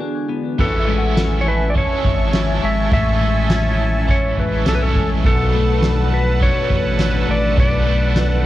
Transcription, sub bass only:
0.59 1.86 A1 loud
2.04 2.60 G#1 medium
2.63 2.90 G#1 loud
2.92 4.33 A1 loud
4.38 4.65 A1 loud
4.66 4.94 B1 medium
4.96 5.23 A1 medium
5.25 6.52 B1 loud
6.71 7.26 A1 medium
7.28 7.56 A1 medium
7.57 8.46 B1 loud

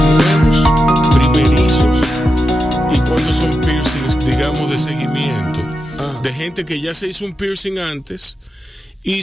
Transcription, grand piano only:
0.00 0.42 D#3 medium
0.00 0.88 F#3 medium
0.00 0.65 A#3 medium
0.00 0.42 D#4 loud
0.42 1.11 D#4 medium
0.65 1.11 A#3 medium
0.88 1.11 F#3 medium
1.11 2.26 B2 medium
1.34 2.48 D#3 medium
1.57 2.47 F#3 medium
1.80 2.24 B3 loud
2.26 3.40 B3 medium
2.49 3.39 F#3 medium
2.71 3.16 D#3 medium
2.94 4.09 B2 medium
3.17 4.32 D#3 medium
3.40 4.30 F#3 medium
3.63 4.07 B3 loud
4.09 4.77 B3 medium
4.32 4.77 F#3 medium
4.54 4.76 D#3 medium
4.77 5.92 D#3 medium
5.00 6.15 F#3 medium
5.23 6.13 A#3 medium
5.46 5.91 D#4 medium
5.92 7.07 D#4 medium
6.15 7.05 A#3 medium
6.38 6.82 F#3 medium
6.61 7.75 D#3 medium
6.84 7.98 F#3 medium
7.07 7.97 A#3 medium
7.30 7.74 D#4 loud
7.75 8.44 D#4 medium
7.98 8.44 A#3 medium
8.21 8.44 F#3 medium

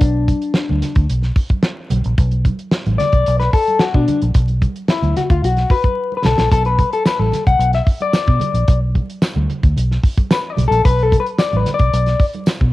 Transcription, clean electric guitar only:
0.00 1.04 D4 medium
2.98 3.39 D5 loud
3.39 3.53 B4 medium
3.53 3.82 A4 medium
3.80 3.94 F#4 medium
3.94 4.20 D4 medium
4.90 5.15 E4 medium
5.17 5.22 F#4 medium
5.31 5.44 F4 medium
5.45 5.69 F#4 medium
5.71 6.16 B4 medium
6.17 6.24 B4 medium
6.26 6.51 A4 medium
6.53 6.66 A4 loud
6.66 6.93 B4 medium
6.93 7.06 A4 medium
7.07 7.19 B4 medium
7.19 7.47 A4 medium
7.47 7.74 F#5 loud
7.75 7.82 E5 medium
8.02 8.79 D5 medium
10.32 10.37 B4 medium
10.50 10.67 D5 loud
10.68 10.85 A4 medium
10.85 11.03 B4 loud
11.03 11.20 A4 medium
11.20 11.25 B4 medium
11.39 11.57 D5 medium
11.57 11.74 B4 medium
11.74 12.25 D5 loud

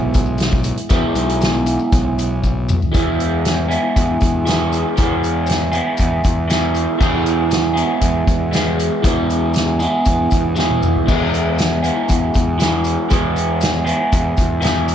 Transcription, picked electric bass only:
0.00 0.71 B1 medium
0.90 1.01 E2 loud
1.15 1.77 B1 loud
1.92 2.74 B1 medium
2.94 3.76 E2 medium
3.97 4.17 E2 medium
4.22 4.83 E2 medium
4.98 5.79 E2 medium
5.99 6.20 E2 medium
6.25 6.86 E2 medium
7.00 7.82 E2 medium
8.01 8.22 E2 medium
8.27 8.89 E2 medium
9.03 9.85 E2 loud
10.07 10.27 E2 medium
10.31 10.92 E2 medium
11.08 11.89 E2 medium
12.09 12.29 E2 loud
12.35 12.96 E2 medium
13.11 13.92 E2 loud
14.13 14.32 E2 loud
14.38 14.95 E2 medium

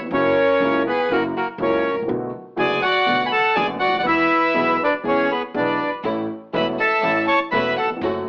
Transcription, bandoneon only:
0.13 0.82 C#4 medium
0.13 0.83 C#5 medium
0.87 1.09 B3 soft
0.87 1.13 B4 medium
1.11 1.22 A#3 medium
1.11 1.23 A#4 medium
1.36 1.47 A#3 medium
1.36 1.48 A#4 medium
1.62 1.95 C#4 soft
1.62 1.95 C#5 medium
2.59 2.81 G#4 medium
2.59 2.84 G#5 medium
2.82 3.23 F#4 medium
2.82 3.27 F#5 medium
3.26 3.32 B5 medium
3.32 3.55 A4 medium
3.32 3.57 A5 medium
3.55 3.67 G#4 medium
3.55 3.67 G#5 medium
3.79 3.97 F#4 medium
3.79 3.97 F#5 medium
3.99 4.06 F#5 medium
4.07 4.77 E4 medium
4.07 4.83 E5 medium
4.83 4.94 D4 medium
4.83 4.94 D5 medium
5.08 5.30 C#4 medium
5.08 5.32 C#5 medium
5.32 5.42 B3 soft
5.32 5.42 B4 medium
5.56 5.90 D4 soft
5.56 5.90 D5 medium
6.54 6.65 B4 soft
6.54 6.67 B5 medium
6.79 7.25 A4 medium
6.79 7.25 A5 medium
7.28 7.39 C#5 medium
7.28 7.39 C#6 medium
7.51 7.75 B4 medium
7.51 7.75 B5 medium
7.78 7.90 A4 soft
7.78 7.89 A5 medium

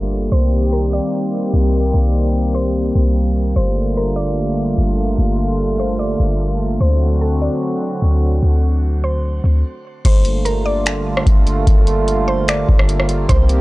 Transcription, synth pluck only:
0.00 0.28 D5 medium
0.32 0.70 C5 loud
0.72 0.92 A#4 medium
0.93 1.90 D5 medium
2.55 3.52 C5 medium
3.56 3.94 C5 loud
3.97 4.16 A#4 medium
4.16 5.14 D5 medium
5.80 5.99 C5 medium
5.99 6.76 D5 medium
6.81 7.19 C5 loud
7.21 7.40 A4 medium
7.42 8.39 D5 medium
9.04 10.01 C5 medium
10.05 10.43 C5 loud
10.45 10.65 A#4 medium
10.66 11.63 D5 medium
12.28 12.47 C5 medium
12.49 13.25 D5 medium
13.29 13.61 C5 loud

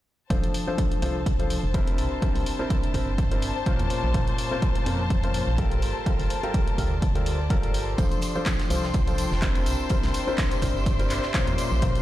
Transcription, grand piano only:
0.30 0.64 F3 medium
0.30 0.64 D4 medium
0.30 0.64 F4 medium
0.30 0.64 A4 medium
0.30 0.64 C5 medium
0.67 1.00 F3 medium
0.67 1.00 D4 medium
0.67 1.00 F4 medium
0.67 1.00 A4 medium
0.67 1.00 C5 medium
1.02 1.17 F3 medium
1.02 1.17 D4 medium
1.02 1.17 F4 medium
1.02 1.17 A4 medium
1.02 1.17 C5 medium
1.39 1.61 F3 medium
1.39 1.61 D4 medium
1.39 1.61 F4 medium
1.39 1.61 A4 medium
1.39 1.61 C5 medium
1.74 2.20 C3 medium
1.74 2.20 D4 medium
1.74 2.20 E4 medium
1.74 2.20 A#4 medium
1.74 2.20 C5 loud
2.22 2.56 C3 medium
2.22 2.56 D4 medium
2.22 2.56 E4 medium
2.22 2.56 A#4 medium
2.22 2.56 C5 medium
2.59 2.92 C3 medium
2.59 2.92 D4 medium
2.59 2.92 E4 medium
2.59 2.92 A#4 medium
2.59 2.92 C5 medium
2.94 3.09 C3 medium
2.94 3.09 D4 medium
2.94 3.09 E4 medium
2.94 3.09 A#4 medium
2.94 3.09 C5 medium
3.31 3.53 C3 medium
3.31 3.53 D4 medium
3.31 3.53 E4 medium
3.31 3.53 A#4 medium
3.31 3.53 C5 medium
3.66 4.12 A#2 medium
3.66 4.12 C#4 medium
3.66 4.12 F4 medium
3.66 4.12 A#4 medium
3.66 4.12 C5 loud
4.14 4.48 A#2 medium
4.14 4.48 C#4 medium
4.14 4.48 F4 medium
4.14 4.48 A#4 medium
4.14 4.48 C5 medium
4.51 4.84 A#2 medium
4.51 4.84 C#4 medium
4.51 4.84 F4 medium
4.51 4.84 A#4 medium
4.51 4.84 C5 medium
4.86 5.01 A#2 medium
4.86 5.01 C#4 medium
4.86 5.01 F4 medium
4.86 5.01 A#4 medium
4.86 5.01 C5 medium
5.23 5.45 A#2 medium
5.23 5.45 C#4 medium
5.23 5.45 F4 medium
5.23 5.45 A#4 medium
5.23 5.45 C5 medium
5.58 6.04 G3 medium
5.58 6.04 F4 medium
5.58 6.04 G4 medium
5.58 6.04 A4 medium
5.58 6.04 A#4 loud
6.06 6.40 G3 medium
6.06 6.40 F4 medium
6.06 6.40 G4 medium
6.06 6.40 A4 medium
6.06 6.40 A#4 medium
6.43 6.76 G3 medium
6.43 6.76 F4 medium
6.43 6.76 G4 medium
6.43 6.76 A4 medium
6.43 6.76 A#4 medium
6.78 6.93 G3 medium
6.78 6.93 F4 medium
6.78 6.93 G4 medium
6.78 6.93 A4 medium
6.78 6.93 A#4 medium
7.15 7.37 G3 medium
7.15 7.37 F4 medium
7.15 7.37 G4 medium
7.15 7.37 A4 medium
7.15 7.37 A#4 medium
7.50 7.96 G3 medium
7.50 7.96 F4 medium
7.50 7.96 G4 medium
7.50 7.96 A4 medium
7.50 7.96 A#4 loud
7.98 8.32 F3 medium
7.98 8.32 D4 medium
7.98 8.32 F4 medium
7.98 8.32 A4 medium
7.98 8.32 C5 medium
8.35 8.68 F3 medium
8.35 8.68 D4 medium
8.35 8.68 F4 medium
8.35 8.68 A4 medium
8.35 8.68 C5 medium
8.70 8.85 F3 medium
8.70 8.85 D4 medium
8.70 8.85 F4 medium
8.70 8.85 A4 medium
8.70 8.85 C5 medium
9.07 9.29 F3 medium
9.07 9.29 D4 medium
9.07 9.29 F4 medium
9.07 9.29 A4 medium
9.07 9.29 C5 medium
9.42 9.88 C3 medium
9.42 9.88 D4 medium
9.42 9.88 E4 medium
9.42 9.88 A#4 medium
9.42 9.88 C5 loud
9.90 10.24 C3 medium
9.90 10.24 D4 medium
9.90 10.24 E4 medium
9.90 10.24 A#4 medium
9.90 10.24 C5 medium
10.27 10.60 C3 medium
10.27 10.60 D4 medium
10.27 10.60 E4 medium
10.27 10.60 A#4 medium
10.27 10.60 C5 medium
10.62 10.77 C3 medium
10.62 10.77 D4 medium
10.62 10.77 E4 medium
10.62 10.77 A#4 medium
10.62 10.77 C5 medium
10.99 11.21 C3 medium
10.99 11.21 D4 medium
10.99 11.21 E4 medium
10.99 11.21 A#4 medium
10.99 11.21 C5 medium
11.34 11.80 A#2 medium
11.34 11.80 C#4 medium
11.34 11.80 F4 medium
11.34 11.80 A#4 medium
11.34 11.80 C5 loud
11.82 12.02 A#2 medium
11.82 12.02 C#4 medium
11.82 12.02 F4 medium
11.82 12.02 A#4 medium
11.82 12.02 C5 medium

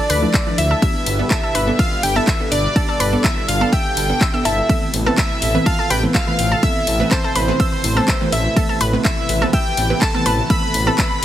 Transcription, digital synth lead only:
0.00 0.60 D5 loud
0.58 1.30 E5 loud
1.31 1.80 E5 loud
1.79 2.05 F5 loud
2.03 2.18 G5 loud
2.16 2.51 E5 loud
2.52 3.26 D5 loud
3.24 3.50 E5 loud
3.48 3.74 F5 loud
3.72 4.46 G5 loud
4.45 4.93 E5 medium
5.18 5.68 E5 loud
5.66 5.90 F5 loud
5.91 6.01 G5 loud
6.15 6.65 F5 loud
6.63 7.13 E5 loud
7.12 8.34 C5 loud
8.32 8.81 E5 medium
9.05 9.50 E5 medium
9.53 10.03 G5 loud
10.02 10.52 A5 loud
10.50 11.24 B5 loud

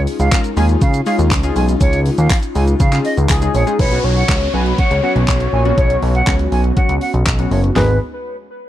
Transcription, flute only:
0.20 0.39 F5 medium
0.57 0.66 G#5 medium
0.82 1.01 F5 medium
1.06 1.16 F5 medium
1.56 1.65 G#5 medium
1.81 2.00 C#5 loud
2.18 2.37 F5 medium
2.55 2.65 G#5 medium
2.80 2.99 F5 medium
3.05 3.14 D#5 medium
3.54 3.64 C#5 medium
3.79 3.98 C#5 loud
4.16 4.35 F#5 medium
4.54 4.63 G#5 medium
4.78 4.97 F#5 medium
5.03 5.13 F#5 medium
5.53 5.62 G#5 medium
5.78 5.97 C#5 loud
6.15 6.34 F#5 medium
6.52 6.61 G#5 medium
6.76 6.95 F#5 medium
7.01 7.11 F#5 medium
7.51 7.60 C#5 medium
7.76 7.99 B4 medium

